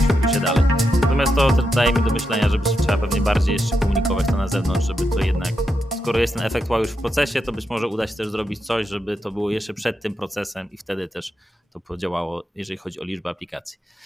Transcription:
0.10 kick, cross-stick, maracas
0.23 synth pluck A#3, closed hi-hat
0.33 closed hi-hat, high tom, maracas
0.46 synth pluck C#4, maracas
0.56 analog synth bass A#1, kick, maracas
0.70 synth pluck A#3, high tom
0.79 analog synth bass A#2, closed hi-hat, maracas
0.93 analog synth bass C#2, synth stab A#3 C#4 F4, low conga, maracas
1.02 synth pluck A#3, kick, cross-stick, closed hi-hat, high tom, maracas
1.26 analog synth bass A#1, synth stab A#3 C#4 F4, synth pluck C#4, closed hi-hat, maracas
1.39 high tom, maracas
1.49 synth pluck A#3, kick, low conga, maracas
1.72 analog synth bass A#2, closed hi-hat, high tom, maracas
1.86 analog synth bass F1, synth pluck A#3, maracas
1.95 kick, cross-stick, maracas
2.09 synth pluck C#4, closed hi-hat, high tom
2.19 closed hi-hat, maracas
2.32 synth pluck A#3, maracas
2.42 analog synth bass A#1, kick, high tom, maracas
2.65 analog synth bass A#2, synth pluck A#3, closed hi-hat, maracas
2.78 analog synth bass C#2, synth stab A#3 C#4 F4, high tom, low conga, maracas
2.89 synth pluck C#4, kick, cross-stick, closed hi-hat, maracas
3.11 analog synth bass A#1, synth pluck A#3, closed hi-hat, high tom, maracas
3.25 maracas
3.35 kick, maracas
3.49 synth pluck A#3, high tom
3.58 analog synth bass A#2, closed hi-hat, maracas
3.72 analog synth bass F1, synth pluck A#3, maracas
3.81 kick, cross-stick, high tom, maracas
3.95 synth pluck A#3, closed hi-hat
4.05 analog synth bass A#1, synth pluck A#3, closed hi-hat, maracas
4.18 analog synth bass A#1, high tom, maracas
4.28 analog synth bass A#1, synth pluck A#3, kick, high tom, maracas
4.51 analog synth bass A#2, synth pluck C#4, closed hi-hat, maracas
4.65 analog synth bass C#2, synth stab A#3 C#4 F4, high tom, maracas
4.75 synth pluck A#3, kick, closed hi-hat, maracas
4.98 analog synth bass A#1, synth stab A#3 C#4 F4, closed hi-hat, high tom, maracas
5.11 synth pluck A#3, maracas
5.21 kick, maracas
5.35 synth pluck C#4, high tom
5.45 analog synth bass A#2, closed hi-hat, maracas
5.58 analog synth bass F1, synth pluck A#3, maracas
5.68 kick, high tom, maracas
5.81 closed hi-hat
5.91 synth pluck A#3, closed hi-hat, maracas
6.04 high tom, maracas
6.14 analog synth bass A#1, synth pluck C#4, kick, maracas
6.38 analog synth bass A#2, synth pluck A#3, closed hi-hat, high tom, maracas
6.51 analog synth bass C#2, synth stab A#3 C#4 F4, maracas
6.61 kick, closed hi-hat, maracas
6.74 synth pluck A#3, high tom
6.84 analog synth bass A#1, synth stab A#3 C#4 F4, closed hi-hat, maracas
6.98 synth pluck C#4, maracas
7.07 kick, high tom, maracas
7.21 synth pluck A#3
7.30 analog synth bass A#2, closed hi-hat, maracas
7.44 analog synth bass F1, high tom, maracas
7.54 synth pluck A#3, kick, maracas
7.67 closed hi-hat
7.77 synth pluck C#4, closed hi-hat, high tom, maracas
7.91 maracas
8.00 analog synth bass A#1, synth pluck A#3, kick, maracas
8.14 high tom
8.23 analog synth bass A#2, closed hi-hat, maracas
8.37 analog synth bass C#2, synth stab A#3 C#4 F4, synth pluck A#3, maracas
8.47 kick, closed hi-hat, high tom, maracas
8.60 synth pluck C#4
8.70 analog synth bass A#1, synth stab A#3 C#4 F4, closed hi-hat, maracas
8.84 synth pluck A#3, high tom, maracas
8.93 kick, maracas
9.16 analog synth bass A#2, synth pluck A#3, closed hi-hat, high tom, maracas
9.30 analog synth bass F1, maracas
9.40 synth pluck C#4, kick, maracas
9.53 closed hi-hat, high tom
9.63 synth pluck A#3, closed hi-hat, maracas
9.76 maracas
9.86 analog synth bass A#1, kick, high tom, maracas
10.00 synth pluck A#3
10.10 analog synth bass A#2, closed hi-hat, maracas
10.23 analog synth bass C#2, synth stab A#3 C#4 F4, synth pluck C#4, high tom, maracas
10.33 kick, closed hi-hat, maracas
10.46 synth pluck A#3
10.56 analog synth bass A#1, closed hi-hat, high tom, maracas
10.70 maracas
10.79 synth pluck A#3, kick, maracas
10.93 high tom
11.03 synth pluck C#4, closed hi-hat, maracas
11.16 synth stab A#3 C#4 F4, maracas
11.26 synth pluck A#3, kick, high tom, maracas
11.39 analog synth bass F2, closed hi-hat
11.49 analog synth bass A#2, closed hi-hat, maracas
11.63 synth pluck A#3, high tom, maracas

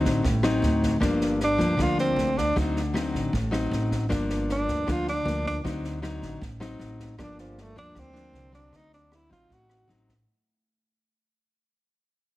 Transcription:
Already playing: nylon-string guitar D3 F#3 C4 D#4
0.05 upright bass A1, kick, snare
0.23 upright bass A1, nylon-string guitar A2, kick, snare
0.43 nylon-string guitar F#3 C4 D#4, cross-stick, snare
0.62 upright bass D2, snare
0.82 kick, snare
1.00 upright bass G1, nylon-string guitar G2 F3 A#3 D4, kick, cross-stick, snare
1.21 snare
1.40 snare
1.44 tenor saxophone D4
1.58 upright bass D2, nylon-string guitar F3 A#3 D4, kick, snare
1.77 upright bass D2, nylon-string guitar D3 F3 A#3 D4, kick, cross-stick, snare
1.82 tenor saxophone F4
1.98 tenor saxophone C4, snare
2.16 upright bass D2, snare
2.37 tenor saxophone D4, kick, snare
2.56 upright bass D2, nylon-string guitar D3 F#3 C4 D#4, kick, cross-stick, snare
2.76 snare
2.94 nylon-string guitar F#3 C4 D#4, cross-stick, snare
3.14 upright bass A1, kick, snare
3.33 upright bass A1, nylon-string guitar A2, kick, snare
3.51 nylon-string guitar F#3 C4 D#4, cross-stick, snare
3.71 upright bass A1, snare
3.91 kick, snare
4.09 upright bass G1, nylon-string guitar G2 F3 A#3 D4, kick, cross-stick, snare
4.30 snare
4.49 tenor saxophone D4, snare
4.68 upright bass D2, kick, snare
4.87 upright bass D2, nylon-string guitar D3 F3 A#3 D4, kick, cross-stick, snare
4.91 tenor saxophone F4
5.07 tenor saxophone D4, snare
5.25 upright bass D2, nylon-string guitar F3 A#3 D4, snare
5.46 tenor saxophone D4, kick, snare
5.64 upright bass D2, nylon-string guitar D3 F#3 C4 D#4, kick, cross-stick, snare
5.84 snare
6.02 nylon-string guitar F#3 C4 D#4, cross-stick, snare
6.22 upright bass A1, kick, snare
6.41 upright bass A1, nylon-string guitar A2, kick, snare
6.60 nylon-string guitar F#3 C4 D#4, cross-stick, snare
6.79 upright bass A1, snare
6.99 kick, snare
7.18 upright bass G1, nylon-string guitar G2 F3 A#3 D4, kick, cross-stick, snare
7.23 tenor saxophone D4
7.38 tenor saxophone F3, snare
7.58 tenor saxophone A3, snare
7.76 upright bass D2, nylon-string guitar F3 A#3 D4, tenor saxophone D4, kick, snare
7.95 upright bass D2, nylon-string guitar D3, kick, cross-stick, snare
7.99 tenor saxophone C4
8.13 nylon-string guitar F3 A#3 D4, snare
8.33 upright bass C2, snare
8.52 nylon-string guitar F#3 C4, tenor saxophone D4, kick, snare
8.72 upright bass D2, nylon-string guitar D3, kick, cross-stick, snare
8.76 tenor saxophone D#4
8.93 tenor saxophone D4, snare
9.12 tenor saxophone E4, cross-stick, snare
9.29 upright bass A1, nylon-string guitar F#3 C4 D#4, tenor saxophone F4, kick, snare
9.49 upright bass A1, nylon-string guitar A2, kick, snare
9.54 tenor saxophone F#4
9.70 cross-stick, snare
9.88 upright bass A1, nylon-string guitar F#3 C4 D#4, snare
10.08 kick, snare

